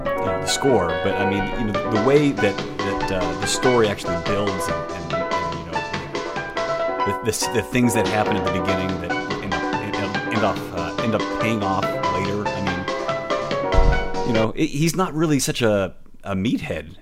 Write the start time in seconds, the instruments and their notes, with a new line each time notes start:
0.05 upright bass F#1, steel pan C#5
0.16 steel pan C#4 F#4 A#4
0.25 upright bass F#1, steel pan C#4 F#4 C#5 E5, low conga
0.38 high conga
0.48 steel pan F#5
0.56 steel pan F#5
0.64 steel pan C#4 F#4 F#5
0.68 upright bass F#1, steel pan A#4 F#5, high conga, low conga
0.79 steel pan F#5
0.86 alto saxophone C#5, steel pan F#5
0.91 steel pan F#5, low conga
1.02 steel pan F#5
1.10 steel pan C#4 F#4 A#4 F#5, alto saxophone B4
1.19 steel pan C#4 F#4 A#4 F#5, high conga
1.26 steel pan F#5
1.31 upright bass F#1, alto saxophone A#4, steel pan F#5, high conga
1.39 steel pan F#5, high conga
1.52 upright bass A#1, steel pan C#4 F#4 C#5, low conga
1.64 low conga
1.74 upright bass B1, steel pan D5, kick, closed hi-hat
1.84 steel pan D4 F#4 B4
1.94 upright bass B1, steel pan D4 F#4 B4 E5, cross-stick, closed hi-hat, low conga
2.06 closed hi-hat, high conga
2.16 kick, closed hi-hat
2.37 upright bass B1, steel pan D4 F#4 B4 F#5, closed hi-hat, high conga, low conga
2.48 closed hi-hat
2.58 kick, cross-stick, closed hi-hat, low conga
2.70 high conga
2.79 steel pan D4 F#4 B4, cross-stick, closed hi-hat
2.90 steel pan D4 F#4 B4, closed hi-hat
3.00 upright bass B1, steel pan A5, kick, closed hi-hat
3.21 steel pan D4 F#4 B4, cross-stick, closed hi-hat, low conga
3.32 closed hi-hat, high conga
3.41 upright bass E2, steel pan G5, kick, closed hi-hat
3.53 steel pan E4 G4 B4
3.62 upright bass E2, steel pan E4 G4 B4 F#5, cross-stick, closed hi-hat, low conga
3.74 closed hi-hat, high conga
3.84 kick, closed hi-hat
4.04 upright bass E2, steel pan E4 G4 B4 E5, closed hi-hat, high conga, low conga
4.16 closed hi-hat
4.26 steel pan D5, kick, cross-stick, closed hi-hat, low conga
4.37 high conga
4.47 steel pan E4 G4 B4, cross-stick, closed hi-hat
4.58 steel pan E4 G4 B4, closed hi-hat
4.68 upright bass E2, steel pan D5, kick, closed hi-hat
4.89 steel pan E4 G4 D5, closed hi-hat
5.00 closed hi-hat, high conga
5.10 upright bass E2, steel pan E5, kick, closed hi-hat
5.20 steel pan E4 A4 B4
5.30 upright bass E2, steel pan E4 A4 D5 B5, cross-stick, closed hi-hat, low conga
5.41 closed hi-hat, high conga
5.52 kick, closed hi-hat
5.72 upright bass E2, steel pan E4 A4 D5 A5, closed hi-hat, high conga, low conga
5.84 closed hi-hat
5.93 kick, cross-stick, closed hi-hat, low conga
6.05 high conga
6.13 steel pan E4 A4 B4, cross-stick, closed hi-hat
6.25 steel pan E4 A4 D5, closed hi-hat
6.36 upright bass E2, steel pan G5, kick, closed hi-hat
6.55 steel pan E4 A4 B4 E5, cross-stick, closed hi-hat, low conga
6.67 steel pan E5, closed hi-hat, high conga
6.79 steel pan E5
6.88 steel pan C#4 F#4 B4
6.98 steel pan C#4 F#4 B4 B5
7.41 steel pan C#4 F#4 B4 A#5
7.82 steel pan C#4 F#4 A#4
7.94 steel pan C#4 F#4 A#4
8.05 snare
8.25 steel pan C#4 F#4 A#4, mid tom
8.37 floor tom
8.46 upright bass B1, steel pan D5, kick, closed hi-hat
8.58 steel pan D4 F#4 B4
8.67 upright bass B1, steel pan D4 F#4 B4 E5, cross-stick, closed hi-hat, low conga
8.79 closed hi-hat, high conga
8.89 kick, closed hi-hat
9.10 upright bass B1, steel pan D4 F#4 B4 F#5, closed hi-hat, high conga, low conga
9.21 closed hi-hat
9.30 kick, cross-stick, closed hi-hat, low conga
9.40 high conga
9.52 steel pan D4 F#4 D5 G5, cross-stick, closed hi-hat
9.63 steel pan D4 F#4 B4, closed hi-hat
9.72 upright bass G#1, steel pan A5, kick, closed hi-hat
9.93 steel pan D4 F#4 B4, cross-stick, closed hi-hat, low conga
10.04 closed hi-hat, high conga
10.14 upright bass G1, steel pan G5, kick, closed hi-hat
10.26 steel pan D4 G4 B4
10.35 upright bass G1, steel pan D4 G4 B4 F5, cross-stick, closed hi-hat, low conga
10.46 closed hi-hat, high conga
10.56 kick, closed hi-hat
10.76 upright bass G1, steel pan D4 G4 B4, closed hi-hat, high conga, low conga
10.88 closed hi-hat
10.98 steel pan D5, kick, cross-stick, closed hi-hat, low conga
11.10 high conga
11.18 steel pan D4 G4 B4, cross-stick, closed hi-hat
11.30 steel pan D4 G4 B4, closed hi-hat
11.40 upright bass G1, steel pan D5, kick, closed hi-hat
11.61 steel pan D4 G4 B4, closed hi-hat, low conga
11.71 closed hi-hat, high conga
11.82 upright bass C2, steel pan E5, kick, closed hi-hat
11.92 steel pan E4 G4 C5
12.03 upright bass C2, steel pan E4 G4 D5 B5, cross-stick, closed hi-hat, low conga
12.14 closed hi-hat, high conga
12.25 kick, closed hi-hat
12.45 upright bass C2, steel pan E4 G4 C5 A5, closed hi-hat, high conga, low conga
12.57 closed hi-hat
12.67 steel pan G5, kick, cross-stick, closed hi-hat, low conga
12.77 high conga
12.88 steel pan E4 G4 C5, cross-stick, closed hi-hat
12.99 steel pan E4 G4 D5, closed hi-hat
13.08 upright bass G1, steel pan E5, kick, closed hi-hat
13.30 steel pan E4 G4 C5 D5, cross-stick, closed hi-hat, low conga
13.41 closed hi-hat, high conga
13.51 upright bass F#1, steel pan C#5, kick, closed hi-hat
13.63 steel pan C#4 F#4 A#4
13.72 upright bass F#1, steel pan C#4 F#4 A#4 E5, cross-stick, closed hi-hat, low conga
13.83 closed hi-hat, high conga
13.92 steel pan F#5, kick, closed hi-hat
14.14 upright bass F#1, steel pan C#4 F#4 A#4, closed hi-hat, high conga, low conga
14.25 closed hi-hat
14.35 alto saxophone A#4, kick, cross-stick, closed hi-hat, low conga